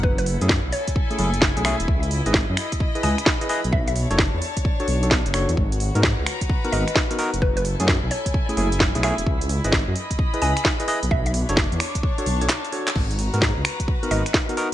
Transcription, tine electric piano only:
X:1
M:4/4
L:1/16
Q:"Swing 16ths" 1/4=130
K:G#phr
V:1 name="Tine electric piano"
z3 [A,CEG] z4 z [A,CEG] [A,CEG] z2 [A,CEG] [A,CEG] z | z3 [EGBd] z4 z [EGBd] [EGBd] z2 [EGBd] [EGBd] z | z3 [=DFAc] z4 z [DFAc] z [DFAc] z2 [DFAc] z | z3 [B,DF^A] z4 z [B,DFA] [B,DFA] z2 [B,DFA] [B,DFA] z |
z3 [A,CEG] z4 z [A,CEG] [A,CEG] z2 [A,CEG] [A,CEG] z | z3 [EGBd] z4 z [EGBd] [EGBd] z2 [EGBd] [EGBd] z | z3 [=DFAc] z4 z [DFAc] z [DFAc] z2 [DFAc] z | z3 [B,DF^A] z4 z [B,DFA] [B,DFA] z2 [B,DFA] [B,DFA] z |]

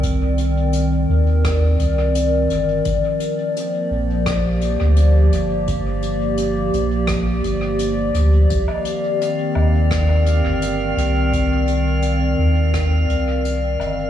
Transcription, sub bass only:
X:1
M:4/4
L:1/16
Q:"Swing 16ths" 1/4=85
K:Cm
V:1 name="Sub bass" clef=bass
C,,6 E,,4 C,,4 G,,,2 | G,,, z4 z B,,,4- B,,, D,,3 G,,,2- | G,,,6 B,,,4 G,,,4 D,,2 | C,, z4 z E,,4- E,, G,,,3 C,,2- |
C,,6 E,,4 C,,4 G,,,2 |]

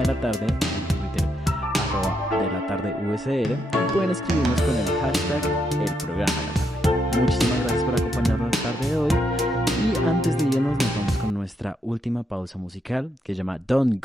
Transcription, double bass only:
X:1
M:4/4
L:1/16
Q:"Swing 16ths" 1/4=106
K:Dm
V:1 name="Double bass" clef=bass
C,,2 z C, E,,2 C,,2 D,,2 C,,2 C,,2 ^G,,,2 | z16 | D,,2 z D,, F,,2 D,,2 D,2 z D,, D,,2 =B,,,2 | C,,2 z C,, A,,,2 D,,2 z C,, C,2 z2 A,,,2 |
B,,,2 z B,,, C,,2 B,,,2 B,,2 z B,,, B,,,2 =B,,,2 |]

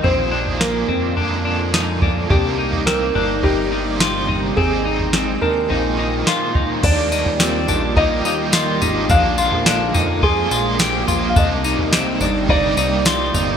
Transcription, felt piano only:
X:1
M:4/4
L:1/16
Q:1/4=106
K:Eb
V:1 name="Felt piano"
c4 B8 z4 | G4 B4 G8 | A6 B8 z2 | d8 e8 |
f8 A6 z3/2 f/2 | e8 d8 |]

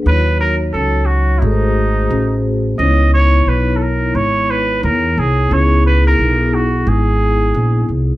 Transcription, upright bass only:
X:1
M:4/4
L:1/8
Q:"Swing 16ths" 1/4=88
K:C#m
V:1 name="Upright bass" clef=bass
D,,2 C,,2 G,,,2 A,,,2 | C,,2 B,,,2 G,,,2 E,, ^B,,, | C,,2 B,,,2 G,,,2 ^A,,, ^B,,, |]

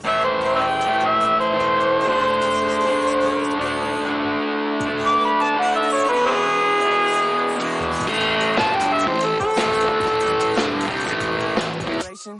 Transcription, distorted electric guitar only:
X:1
M:4/4
L:1/8
Q:"Swing" 1/4=120
K:D
V:1 name="Distorted electric guitar" clef=bass
[A,,E,A,]3 [A,,E,A,]3 [A,,E,A,]2 | [D,A,D]3 [D,A,D]3 [D,A,D]2 | [D,A,D]3 [D,A,D]3 [D,A,D]2 | [E,,B,,E,]3 [E,,B,,E,]3 [E,,B,,E,]2 |
[A,,E,A,]2 [G,,D,G,]2 [A,,E,] z [A,,E,A,] [D,A,D] | [A,,E,A,]2 [G,,D,G,] [=C,G,=C] [A,,E,A,]2 [A,,E,] [E,B,E] |]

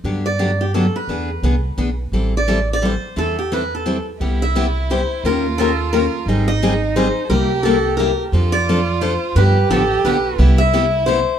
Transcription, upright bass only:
X:1
M:3/4
L:1/8
Q:"Swing" 1/4=174
K:Am
V:1 name="Upright bass" clef=bass
G,,6 | E,,2 C,,2 B,,,2 | A,,,6 | E,,6 |
[K:C] C,,6 | _E,,6 | _A,,,6 | C,,6 |
F,,6 | G,,2 A,,,2 B,,,2 | C,,6 |]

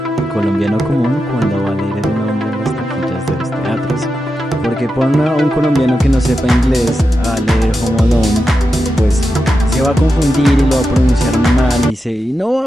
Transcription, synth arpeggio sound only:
X:1
M:4/4
L:1/16
Q:1/4=121
K:Em
V:1 name="Synth arpeggio sound"
E E E E E G e B E E G E E G E B | E G c E B G B, D E E E E E G e B | E E E E E G e B E E g B G E E g | E G B E B G B, D E E E E E G e B |
E E E E E G e B E E G E E G E B | E G B E B G B, D E G B E B G B, D |]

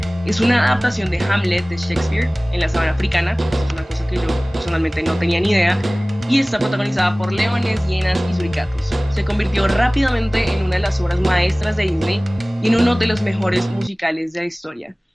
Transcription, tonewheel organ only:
X:1
M:4/4
L:1/8
Q:"Swing" 1/4=155
K:Bbmix
V:1 name="Tonewheel organ" clef=bass
F,,2 G,,2 (3A,, F,, D,, G,,2 | F,,2 E,,2 B,,,2 C,,2 | E,,2 _D,, D,, B,,,2 C,, C,, | E,, E,, F,,2 G,,2 A,,2 |
B,, B,, C,2 A,,2 G,,2 | D,,2 F,,2 (3^D,, =B,,, G,,, _D,,2 | C,,2 B,,,2 G,,,2 D,,2 | C,,2 D,,2 E,,2 G,,2 |
B,,2 F,,2 A,,2 B,,2 |]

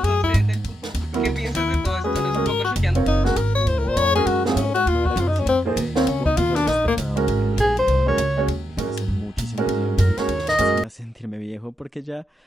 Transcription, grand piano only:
X:1
M:4/4
L:1/8
Q:"Swing" 1/4=199
K:G#m
V:1 name="Grand piano"
z6 z [F,B,EA] | z4 z [G,CFB]2 [G,CFA] | z3 [^B,^EAc]2 [G,CFA] z2 | z3 [G,CFA]2 [F,^B,^EG] z2 |
z4 z [A,DG^B] z [^B,^EAc] | z6 z [G,CFA]- | [K:Abmix] [^G,^C^F^A]2 z3 [_A,D_GB] z [A,DGd] | z2 [A,DGB] z4 [A,DGB]- |
[A,DGB]2 z [A,DGB] z2 [A,DGB] z |]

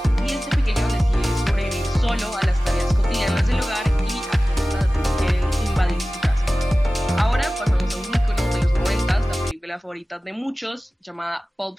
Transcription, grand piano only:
X:1
M:4/4
L:1/16
Q:"Swing 16ths" 1/4=126
K:Bb
V:1 name="Grand piano"
[B,DFA] z4 z [B,DFA] z2 [B,DFG] [B,DFA] z [CEFG]4 | [CEFA] z4 z [CEFd]3 [CEFA]2 [CEFA] z [CEFA] z2 | [DEGB] z4 z [DEGB] z2 [DEGB] [DEGc] [DEGc] z [DEGc] z2 | [CEFA] z4 z [CEFd]3 [CEFA]2 [CEFA] z [CEFA] z2 |
[B,DFA] z4 z [B,DFA] z2 [B,DFG] [B,DFA] z [CEFG]4 |]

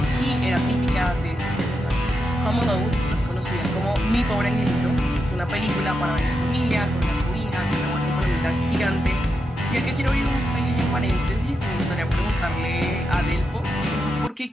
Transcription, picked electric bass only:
X:1
M:4/4
L:1/8
Q:"Swing" 1/4=118
K:Emix
V:1 name="Picked electric bass" clef=bass
E,,,3 D,, E,,, =G,,, E,,, A,,, | E,,,3 D,, E,,, =G,,, E,,, A,,, | E,,,3 D,, E,,, =G,,, D,,2 | E,,,3 D,, E,,, =G,,, D,,2 |
E,,,3 D,, E,,, =G,,, E,,, A,,, | E,,,3 D,, E,,, =G,,, E,,, A,,, | E,,,3 D,, E,,, =G,,, D,,2 |]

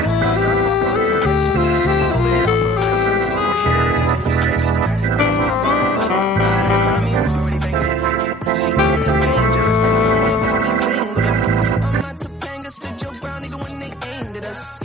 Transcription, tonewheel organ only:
X:1
M:4/4
L:1/16
Q:"Swing 16ths" 1/4=100
K:Am
V:1 name="Tonewheel organ"
z [G,B,CE]3 z [G,B,CE]3 z2 [F,A,Ce]4 z [F,A,CE] | z3 [G,B,CE]4 z [^G,B,DE]3 z [G,B,DE]4 | z [G,B,CE]3 z [G,B,CE]4 z [G,B,CE]4 z [G,B,CD] | z3 [F,A,CE]4 z [F,A,CE]3 z [F,A,CE]4 |
z [G,B,CE]3 z [G,B,CE]4 z [G,B,CE]4 z [G,B,CD] |]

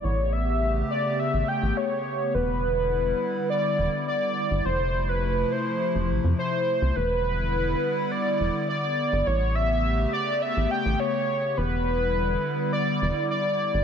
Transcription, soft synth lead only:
X:1
M:4/4
L:1/16
Q:1/4=104
K:Ephr
V:1 name="Soft synth lead"
^c2 e4 d2 e2 g2 c4 | B8 d4 d4 | c3 B3 c4 z2 c4 | B8 d4 d4 |
^c2 e4 d2 e2 g2 c4 | B8 d4 d4 |]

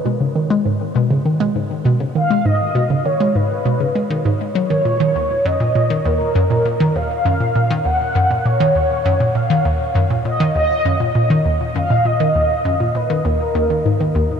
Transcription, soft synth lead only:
X:1
M:4/4
L:1/8
Q:1/4=100
K:D#m
V:1 name="Soft synth lead"
z6 z e | d2 c B3 z c- | c2 d2 A3 e- | e2 f2 c3 e- |
e z d d3 z e | d3 B A3 z |]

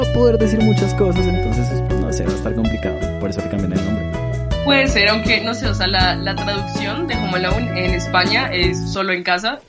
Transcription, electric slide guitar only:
X:1
M:4/4
L:1/16
Q:1/4=80
K:A
V:1 name="Electric slide guitar"
d3 f3 f6 z2 e2- | e4 e4 d3 e3 z2 | z2 g4 f2 e2 e4 z2 |]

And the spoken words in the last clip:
a poder decir muchas cosas, entonces no sé, va a estar complicado. Por eso le cambian el nombre. Puede ser, aunque no sé, o sea, la, la, traducción de Home Alone en España es solo en casa.